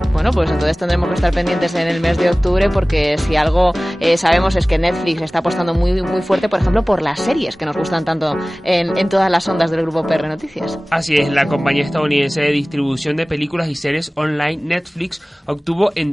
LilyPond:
<<
  \new Staff \with { instrumentName = "Grand piano" } { \time 4/4 \key e \dorian \tempo 4 = 105 r8 <e' fis'>16 <fis a d' e' fis'>16 r8 <e' fis'>16 <fis a d' e' fis'>16 r8 <fis a d' e' fis'>16 r8. <e' fis'>16 <fis a d' e' fis'>16 | r8 <g b e' g'>16 r8. <g b e' g'>16 r8. <g b e' g'>16 r8. <g b e' g'>16 r16 | r8 <fis b d' fis'>16 r8. <fis b d' fis'>16 r8. <fis b d' fis'>16 r8. <fis b d' fis'>16 r16 | r8 <fis a cis' fis'>16 r8. <fis a cis' fis'>16 r8. <fis a cis' fis'>16 r8. <fis a cis' fis'>16 r16 |
r8 <fis a d' e'>16 r8. <fis a d' e'>16 r8. <fis a d' e'>16 r8. <fis a d' e'>16 r16 | <e g b e'>1 | }
  \new Staff \with { instrumentName = "Analog synth bass" } { \clef bass \time 4/4 \key e \dorian d,8. cis,8 r16 cis,16 r4. r16 d,16 r16 | e,,8. g,,8 r16 e,,16 r4. r16 a,,8 | r1 | r1 |
r1 | r1 | }
  \new DrumStaff \with { instrumentName = "Drums" } \drummode { \time 4/4 <hh bd>16 hh16 hh8 hh8 hh8 <hh bd sn>16 <hh sn>16 <hh sn>16 sn16 <hh sn>16 <hh sn>16 <hh sn>16 sn16 | <hh bd>16 hh16 hh16 bd16 <hh ss>16 hh16 <hh bd sn>8 <hh bd>8 <hh sn>8 <hh sn>8 hh8 | bd4 ss4 bd4 sn8 bd8 | r4 r4 r4 r4 |
r4 r4 r4 r4 | r4 r4 r4 r4 | }
>>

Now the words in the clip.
Bueno, pues entonces tendremos que estar pendientes en el mes de octubre porque si algo eh, sabemos es que Netflix está apostando muy muy fuerte, por ejemplo, por las series que nos gustan tanto en, en todas las ondas del grupo PR Noticias. Así es, la compañía estadounidense de distribución de películas y series online Netflix obtuvo en